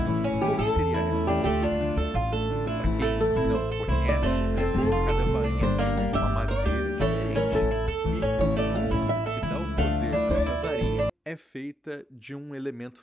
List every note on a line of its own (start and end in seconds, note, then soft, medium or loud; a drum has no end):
0.00 0.23 E4 medium
0.05 0.30 A1 medium
0.05 0.40 E3 medium
0.05 0.40 A3 medium
0.05 0.40 C#4 medium
0.05 0.41 E4 medium
0.24 0.57 C#4 medium
0.32 0.57 A1 medium
0.41 0.57 E3 medium
0.41 0.58 A3 medium
0.41 0.58 C#4 medium
0.41 0.58 E4 medium
0.41 0.58 G4 loud
0.58 0.66 A1 medium
0.58 0.75 A3 soft
0.58 0.76 C#4 soft
0.58 0.75 E4 soft
0.58 1.24 A4 loud
0.58 0.92 A4 medium
0.76 1.42 E2 loud
0.76 muted steel-string acoustic guitar stroke medium
0.94 1.11 A3 soft
0.94 1.10 C#4 soft
0.94 1.27 E4 medium
0.94 1.10 E4 soft
1.11 1.27 E3 soft
1.11 1.28 A3 medium
1.11 1.28 C#4 medium
1.11 1.27 E4 medium
1.27 1.44 A3 medium
1.27 1.45 C#4 medium
1.27 1.45 D4 medium
1.27 1.45 E4 medium
1.27 1.43 G4 medium
1.44 1.69 D2 medium
1.44 1.78 D3 medium
1.44 1.62 A3 medium
1.44 1.79 A3 medium
1.44 1.79 D4 medium
1.44 1.80 F4 medium
1.44 1.62 G4 loud
1.62 1.97 D4 medium
1.62 2.62 F4 medium
1.71 1.95 D2 medium
1.79 1.96 D3 medium
1.79 1.96 A3 medium
1.79 1.96 D4 medium
1.79 1.96 F4 medium
1.96 2.05 D2 medium
1.96 2.13 A3 soft
1.96 2.13 D4 soft
1.96 2.13 F4 soft
1.96 2.14 A4 medium
2.13 2.80 A1 loud
2.13 2.31 F4 medium
2.13 muted steel-string acoustic guitar stroke medium
2.31 2.48 A3 soft
2.31 2.48 D4 soft
2.31 2.48 F4 soft
2.31 2.66 A4 medium
2.49 2.66 D3 soft
2.49 2.66 A3 soft
2.49 2.65 D4 soft
2.49 2.65 F4 soft
2.66 2.83 A3 soft
2.66 2.83 D4 medium
2.66 2.84 E4 medium
2.66 2.83 F4 medium
2.83 3.33 A1 medium
2.83 3.18 E3 medium
2.83 3.18 A3 medium
2.83 3.18 C4 medium
2.83 3.19 E4 medium
3.02 3.35 A3 medium
3.19 3.36 E3 soft
3.19 3.36 A3 medium
3.19 3.36 C4 medium
3.19 3.35 E4 medium
3.19 3.55 A4 medium
3.35 3.43 A1 medium
3.35 3.53 A3 soft
3.35 3.53 C4 soft
3.35 3.53 E4 medium
3.35 3.70 E4 medium
3.44 3.85 A1 medium
3.54 3.90 C5 medium
3.54 muted steel-string acoustic guitar stroke medium
3.71 3.88 A4 medium
3.88 4.21 C2 medium
3.88 4.22 E3 medium
3.88 4.21 A3 soft
3.88 4.22 C4 medium
3.88 4.22 E4 medium
3.88 4.23 E4 medium
3.92 4.06 C5 medium
4.09 4.23 D5 loud
4.22 4.72 F1 medium
4.22 4.56 C3 medium
4.22 4.55 F3 medium
4.22 4.56 A3 medium
4.22 4.56 C4 medium
4.22 4.57 F4 medium
4.26 4.57 C5 loud
4.56 4.73 F3 medium
4.56 4.74 A3 soft
4.56 4.91 C4 medium
4.56 4.73 C4 medium
4.56 4.72 F4 medium
4.56 4.75 A4 medium
4.73 4.82 F1 medium
4.73 4.90 F3 medium
4.73 4.90 A3 medium
4.73 4.91 C4 medium
4.73 4.91 F4 medium
4.78 5.25 A4 medium
4.82 5.24 F1 medium
4.91 5.09 F4 medium
4.91 muted steel-string acoustic guitar stroke medium
5.09 5.43 A4 medium
5.25 5.59 C2 medium
5.25 5.60 F3 soft
5.25 5.60 A3 medium
5.25 5.61 C4 medium
5.25 5.61 F4 medium
5.44 5.78 D4 medium
5.60 6.10 G1 medium
5.60 5.95 D3 medium
5.60 5.94 G3 medium
5.60 5.95 A#3 medium
5.60 5.96 D4 medium
5.60 5.96 G4 medium
5.60 5.80 C5 medium
5.78 6.12 A#3 medium
5.78 5.97 D5 medium
5.95 6.12 G3 medium
5.95 6.13 A#3 medium
5.95 6.12 D4 medium
5.95 6.11 G4 medium
5.95 6.15 F5 loud
6.13 6.21 G1 loud
6.13 6.30 G3 soft
6.13 6.31 A#3 medium
6.13 6.30 D4 medium
6.13 6.30 G4 medium
6.13 6.47 G4 medium
6.13 6.47 E5 loud
6.21 6.63 G1 medium
6.31 muted steel-string acoustic guitar stroke medium
6.48 6.65 A#4 medium
6.48 6.98 D5 loud
6.65 6.98 D2 medium
6.65 6.99 G3 medium
6.65 6.99 A#3 medium
6.65 7.00 D4 medium
6.65 6.99 G4 medium
6.65 7.00 G4 medium
7.00 7.49 A1 medium
7.00 7.34 E3 medium
7.00 7.34 A3 medium
7.00 7.35 C#4 medium
7.00 7.35 E4 medium
7.00 7.37 C#5 loud
7.35 7.52 E3 soft
7.35 7.52 A3 medium
7.35 7.69 C#4 medium
7.35 7.52 C#4 medium
7.35 7.51 E4 medium
7.35 7.54 A#4 medium
7.52 7.60 A1 medium
7.52 7.69 A3 soft
7.52 7.69 C#4 medium
7.52 7.69 E4 medium
7.52 8.19 A4 medium
7.61 7.85 A1 medium
7.71 7.87 E4 medium
7.71 muted steel-string acoustic guitar stroke medium
7.86 8.02 E2 medium
7.86 8.21 A4 medium
8.04 8.20 C#2 medium
8.04 8.38 E3 medium
8.04 8.39 A3 medium
8.04 8.39 C#4 soft
8.04 8.39 E4 medium
8.22 8.37 A1 medium
8.22 8.55 C#4 medium
8.39 8.88 A1 medium
8.39 8.73 E3 medium
8.39 8.74 A3 medium
8.39 8.74 C#4 medium
8.39 8.74 E4 medium
8.39 8.58 C#5 loud
8.56 8.90 A3 medium
8.56 8.75 D5 medium
8.75 8.91 E3 medium
8.75 8.91 A3 medium
8.75 8.91 C#4 medium
8.75 8.90 E4 medium
8.75 9.09 F5 loud
8.90 8.99 A1 medium
8.90 9.08 A3 medium
8.90 9.08 C#4 medium
8.90 9.25 E4 medium
8.90 9.08 E4 medium
8.99 9.40 A1 medium
9.08 9.25 E5 medium
9.08 muted steel-string acoustic guitar stroke medium
9.26 9.42 A4 medium
9.26 9.75 E5 medium
9.42 9.75 C#2 medium
9.42 9.77 E3 medium
9.42 9.77 A3 medium
9.42 9.77 C#4 medium
9.42 9.76 E4 medium
9.42 9.77 E4 medium
9.77 10.27 D2 medium
9.77 10.12 D3 medium
9.77 10.11 F3 medium
9.77 10.11 A3 medium
9.77 10.12 A3 medium
9.77 10.12 D4 medium
9.77 10.30 F5 loud
10.13 10.29 F3 medium
10.13 10.29 A3 medium
10.13 10.46 D4 medium
10.13 10.29 D4 medium
10.13 10.28 E4 medium
10.29 10.37 D2 medium
10.29 10.47 F3 soft
10.29 10.47 A3 soft
10.29 10.46 D4 medium
10.29 10.46 E4 medium
10.29 10.79 D5 medium
10.37 10.79 D2 medium
10.46 10.63 E4 medium
10.46 muted steel-string acoustic guitar stroke medium
10.63 10.97 A4 medium
10.79 11.10 A1 medium
10.79 11.10 F3 soft
10.79 11.10 A3 medium
10.79 11.10 D4 medium
10.79 10.95 C5 medium
10.83 11.10 E4 medium
10.99 11.10 D4 medium